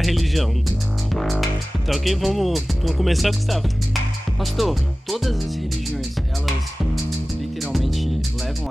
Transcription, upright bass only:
Already playing: G#1
0.17 C#2
0.66 G#1
1.12 G#1
1.75 C#2
2.24 C#2
2.70 C#2
3.18 G#1
3.64 G#1
4.28 G#1
4.76 C#2
5.22 D#2
5.72 A#1
6.17 C#2
6.80 D#2
7.29 D#2
7.75 D#2
8.25 A#1

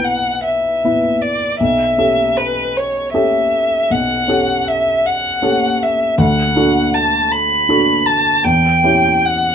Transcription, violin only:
0.04 F#5
0.45 E5
1.22 D5
1.60 E5
2.38 B4
2.77 C#5
3.14 E5
3.91 F#5
4.68 E5
5.06 F#5
5.83 E5
6.21 F#5
6.94 A5
7.32 B5
8.07 A5
8.45 G5
9.26 F#5

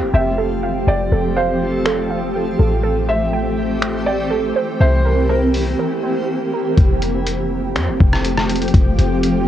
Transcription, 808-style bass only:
0.01 F1
0.13 F1
0.87 F1
1.12 F1
2.59 A1
4.81 C2
6.77 F1
7.76 F2
7.88 F1
8.00 F1
8.74 F1
8.99 F1

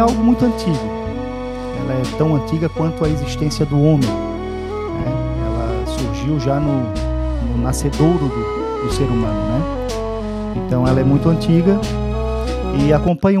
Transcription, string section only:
Already playing: B4 D#5 A5 C#6
3.01 G#4 D#5 F#5
4.98 G#5
6.95 A4 F#5 B5
8.90 G#5
10.85 G#4 F#5 G#5 D#6

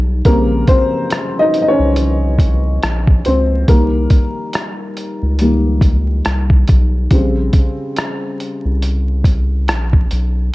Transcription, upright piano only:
Already playing: D#3 G3 A#3
0.26 C#3 G3 A#3 C4 A#4
0.68 C4 C5
1.39 D#4 D#5
1.62 D#5
1.68 C#4 C#5
3.26 C4 C5
3.69 D#3 G3 A#3 A#4
5.41 D#3 G3 A#3
7.12 C#3 G3 C4

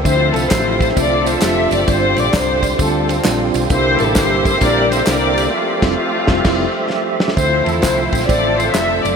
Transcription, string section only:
0.05 E4 F4 C5
0.33 A4
0.51 C5
0.81 C5
0.97 F4 A4 D5
1.26 C5
1.42 E5
1.72 D5
1.89 F4 C5
2.18 D5
2.33 F4 C5
2.80 C4 F4 A4
3.71 E4 G4 C5
4.00 A4
4.18 C5
4.46 C5
4.61 G4 A#4 D5
4.92 C5
5.07 G4 A#4 D5
5.53 A3 C4 F4
7.37 E4 F4 C5
7.66 A4
7.82 C5
8.10 C5
8.27 F4 A4 D5
8.56 C5
8.71 E5
9.02 D5

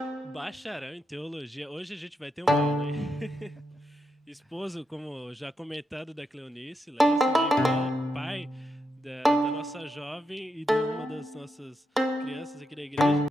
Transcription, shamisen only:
Already playing: C4
2.48 D4
7.00 D4
7.21 C4
7.35 E4
7.51 D4
7.65 C4
8.40 B3
8.53 A#3
8.66 A3
9.25 D4
10.69 A3
11.08 C4
11.96 C4
13.01 D4

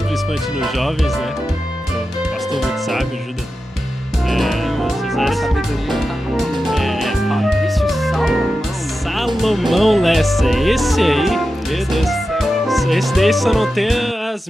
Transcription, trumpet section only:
0.61 D4 B4 C5 E5
1.11 D4 B4 C5 E5
2.62 D4 B4 C5 E5

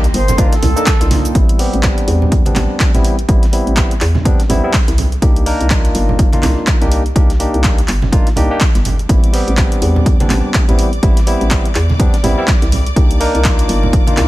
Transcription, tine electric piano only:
0.38 A#3 D4 D#4 F4
0.76 A#3 D4 D#4 A4
1.00 A#3 D4 D#4 F4
1.35 G3 B3 C4 E4
1.59 G3 B3 C4 G4
1.83 G3 B3 C4 D4
2.46 G3 B3 C4 D4
2.94 G3 B3 C4 E4
3.28 G3 B3 C4 E4
3.52 G3 B3 C4 E4
3.77 G3 B3 C4 E4
4.25 G3 B3 C4 D4
4.49 G3 B3 C4 E4
4.63 G3 B3 C4 E4
5.22 A#3 D4 D#4 G4
5.46 A#3 D4 D#4 A#4
5.72 F4
6.33 A#3 D4 D#4 F4
6.81 A#3 D4 D#4 G4
7.15 A#3 D4 D#4 G4
7.39 A#3 D4 D#4 G4
7.64 A#3 D4 D#4 G4
8.12 A#3 D4 D#4 F4
8.36 A#3 D4 D#4 G4
8.50 A#3 D4 D#4 G4
9.09 G3 B3 C4 E4
9.33 G3 B3 C4 G4
9.57 G3 B3 C4 D4
10.20 G3 B3 C4 D4
10.68 G3 B3 C4 E4
11.02 G3 B3 C4 E4
11.27 G3 B3 C4 E4
11.51 G3 C4
11.99 G3 B3 C4 D4
12.23 G3 B3 C4 E4
12.38 G3 B3 C4 E4
12.96 A#3 D4 D#4 G4
13.20 A#3 D4 D#4 A#4
13.44 A#3 D#4 F4
14.07 A#3 D4 D#4 F4

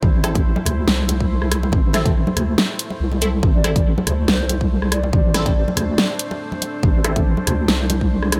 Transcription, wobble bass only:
0.03 A1
0.66 D2
0.88 C2
1.73 A1
2.37 D2
3.00 C2
3.43 A1
4.07 D2
4.28 C2
5.13 A1
5.77 D2
6.83 A1
7.47 D2
7.68 C2

